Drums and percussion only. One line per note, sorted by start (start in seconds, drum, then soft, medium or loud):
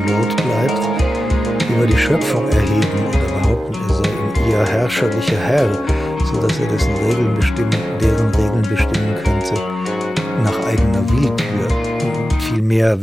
0.08 closed hi-hat medium
0.23 closed hi-hat medium
0.38 snare loud
0.38 closed hi-hat medium
0.69 closed hi-hat medium
0.84 closed hi-hat soft
0.99 kick loud
0.99 closed hi-hat medium
1.15 closed hi-hat soft
1.30 kick medium
1.30 closed hi-hat medium
1.45 closed hi-hat soft
1.60 snare loud
1.60 closed hi-hat medium
1.91 kick medium
1.91 closed hi-hat medium
2.06 closed hi-hat medium
2.21 closed hi-hat medium
2.36 closed hi-hat soft
2.52 kick loud
2.52 closed hi-hat medium
2.67 closed hi-hat medium
2.82 snare loud
2.82 closed hi-hat medium
2.97 closed hi-hat soft
3.13 kick loud
3.13 snare soft
3.13 closed hi-hat medium
3.28 closed hi-hat soft
3.44 kick loud
3.44 closed hi-hat medium
3.74 closed hi-hat soft
3.89 kick medium
3.89 closed hi-hat soft
4.04 snare loud
4.04 closed hi-hat medium
4.35 kick medium
4.35 closed hi-hat medium
4.51 closed hi-hat soft
4.66 closed hi-hat medium
4.97 closed hi-hat medium
5.12 closed hi-hat soft
5.27 snare loud
5.27 closed hi-hat medium
5.58 closed hi-hat medium
5.74 closed hi-hat soft
5.88 kick medium
5.88 closed hi-hat medium
6.20 kick medium
6.20 closed hi-hat medium
6.34 closed hi-hat soft
6.49 snare loud
6.49 closed hi-hat medium
6.80 kick medium
6.80 closed hi-hat medium
6.96 closed hi-hat soft
7.11 closed hi-hat medium
7.41 kick medium
7.41 closed hi-hat medium
7.57 closed hi-hat soft
7.72 snare loud
7.72 closed hi-hat medium
8.02 kick medium
8.02 closed hi-hat medium
8.18 closed hi-hat soft
8.33 kick loud
8.33 closed hi-hat medium
8.64 closed hi-hat soft
8.79 kick medium
8.79 closed hi-hat soft
8.94 snare loud
8.94 closed hi-hat loud
9.25 kick medium
9.25 closed hi-hat medium
9.41 closed hi-hat soft
9.56 closed hi-hat medium
9.86 closed hi-hat medium
10.01 closed hi-hat medium
10.16 snare loud
10.16 closed hi-hat medium
10.47 closed hi-hat medium
10.62 closed hi-hat soft
10.78 kick loud
10.78 closed hi-hat medium
10.94 closed hi-hat soft
11.08 kick medium
11.08 closed hi-hat medium
11.23 closed hi-hat soft
11.38 snare loud
11.38 closed hi-hat medium
11.69 kick medium
11.69 closed hi-hat medium
11.84 closed hi-hat medium
12.00 closed hi-hat medium
12.14 closed hi-hat soft
12.30 kick medium
12.30 closed hi-hat medium
12.45 closed hi-hat medium